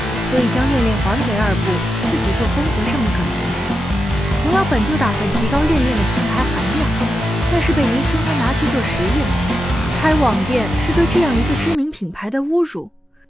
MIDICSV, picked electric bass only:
0, 0, Header, 1, 2, 480
1, 0, Start_track
1, 0, Tempo, 414365
1, 917, Time_signature, 4, 2, 24, 8
1, 13611, End_track
2, 0, Start_track
2, 0, Title_t, "Picked electric bass"
2, 0, Program_c, 0, 34
2, 0, Note_on_c, 0, 37, 108
2, 171, Note_off_c, 0, 37, 0
2, 193, Note_on_c, 0, 33, 108
2, 407, Note_off_c, 0, 33, 0
2, 431, Note_on_c, 0, 33, 98
2, 647, Note_off_c, 0, 33, 0
2, 671, Note_on_c, 0, 33, 100
2, 887, Note_off_c, 0, 33, 0
2, 915, Note_on_c, 0, 33, 89
2, 1129, Note_off_c, 0, 33, 0
2, 1151, Note_on_c, 0, 28, 90
2, 1367, Note_off_c, 0, 28, 0
2, 1393, Note_on_c, 0, 33, 95
2, 1609, Note_off_c, 0, 33, 0
2, 1633, Note_on_c, 0, 33, 86
2, 1849, Note_off_c, 0, 33, 0
2, 1871, Note_on_c, 0, 33, 94
2, 2087, Note_off_c, 0, 33, 0
2, 2113, Note_on_c, 0, 33, 100
2, 2329, Note_off_c, 0, 33, 0
2, 2359, Note_on_c, 0, 38, 106
2, 2572, Note_off_c, 0, 38, 0
2, 2602, Note_on_c, 0, 28, 83
2, 2814, Note_off_c, 0, 28, 0
2, 2841, Note_on_c, 0, 29, 84
2, 3053, Note_off_c, 0, 29, 0
2, 3083, Note_on_c, 0, 29, 96
2, 3294, Note_off_c, 0, 29, 0
2, 3316, Note_on_c, 0, 29, 92
2, 3530, Note_off_c, 0, 29, 0
2, 3558, Note_on_c, 0, 38, 96
2, 3772, Note_off_c, 0, 38, 0
2, 3800, Note_on_c, 0, 33, 101
2, 4012, Note_off_c, 0, 33, 0
2, 4039, Note_on_c, 0, 29, 98
2, 4252, Note_off_c, 0, 29, 0
2, 4276, Note_on_c, 0, 29, 99
2, 4524, Note_off_c, 0, 29, 0
2, 4524, Note_on_c, 0, 31, 96
2, 4735, Note_off_c, 0, 31, 0
2, 4760, Note_on_c, 0, 31, 89
2, 4972, Note_off_c, 0, 31, 0
2, 4996, Note_on_c, 0, 38, 100
2, 5210, Note_off_c, 0, 38, 0
2, 5227, Note_on_c, 0, 31, 88
2, 5445, Note_off_c, 0, 31, 0
2, 5480, Note_on_c, 0, 31, 104
2, 5692, Note_off_c, 0, 31, 0
2, 5722, Note_on_c, 0, 31, 109
2, 5933, Note_off_c, 0, 31, 0
2, 5956, Note_on_c, 0, 31, 98
2, 6170, Note_off_c, 0, 31, 0
2, 6197, Note_on_c, 0, 35, 98
2, 6410, Note_off_c, 0, 35, 0
2, 6438, Note_on_c, 0, 31, 100
2, 6650, Note_off_c, 0, 31, 0
2, 6679, Note_on_c, 0, 33, 86
2, 6890, Note_off_c, 0, 33, 0
2, 6921, Note_on_c, 0, 33, 101
2, 7132, Note_off_c, 0, 33, 0
2, 7169, Note_on_c, 0, 33, 96
2, 7376, Note_off_c, 0, 33, 0
2, 7401, Note_on_c, 0, 43, 102
2, 7611, Note_off_c, 0, 43, 0
2, 7642, Note_on_c, 0, 37, 101
2, 7852, Note_off_c, 0, 37, 0
2, 7881, Note_on_c, 0, 33, 96
2, 8091, Note_off_c, 0, 33, 0
2, 8128, Note_on_c, 0, 33, 112
2, 8335, Note_off_c, 0, 33, 0
2, 8366, Note_on_c, 0, 33, 92
2, 8574, Note_off_c, 0, 33, 0
2, 8599, Note_on_c, 0, 33, 91
2, 8810, Note_off_c, 0, 33, 0
2, 8838, Note_on_c, 0, 28, 89
2, 9049, Note_off_c, 0, 28, 0
2, 9079, Note_on_c, 0, 33, 85
2, 9290, Note_off_c, 0, 33, 0
2, 9319, Note_on_c, 0, 33, 100
2, 9530, Note_off_c, 0, 33, 0
2, 9556, Note_on_c, 0, 33, 105
2, 9768, Note_off_c, 0, 33, 0
2, 9799, Note_on_c, 0, 33, 98
2, 10010, Note_off_c, 0, 33, 0
2, 10033, Note_on_c, 0, 38, 102
2, 10247, Note_off_c, 0, 38, 0
2, 10279, Note_on_c, 0, 28, 103
2, 10490, Note_off_c, 0, 28, 0
2, 10521, Note_on_c, 0, 29, 99
2, 10731, Note_off_c, 0, 29, 0
2, 10760, Note_on_c, 0, 29, 103
2, 10971, Note_off_c, 0, 29, 0
2, 10995, Note_on_c, 0, 29, 95
2, 11208, Note_off_c, 0, 29, 0
2, 11236, Note_on_c, 0, 38, 106
2, 11449, Note_off_c, 0, 38, 0
2, 11478, Note_on_c, 0, 33, 112
2, 11690, Note_off_c, 0, 33, 0
2, 11717, Note_on_c, 0, 29, 92
2, 11929, Note_off_c, 0, 29, 0
2, 11949, Note_on_c, 0, 30, 106
2, 12165, Note_off_c, 0, 30, 0
2, 12195, Note_on_c, 0, 31, 92
2, 12409, Note_off_c, 0, 31, 0
2, 12431, Note_on_c, 0, 31, 88
2, 12647, Note_off_c, 0, 31, 0
2, 12678, Note_on_c, 0, 38, 87
2, 12891, Note_off_c, 0, 38, 0
2, 12904, Note_on_c, 0, 31, 88
2, 13123, Note_off_c, 0, 31, 0
2, 13147, Note_on_c, 0, 31, 98
2, 13365, Note_off_c, 0, 31, 0
2, 13386, Note_on_c, 0, 31, 107
2, 13605, Note_off_c, 0, 31, 0
2, 13611, End_track
0, 0, End_of_file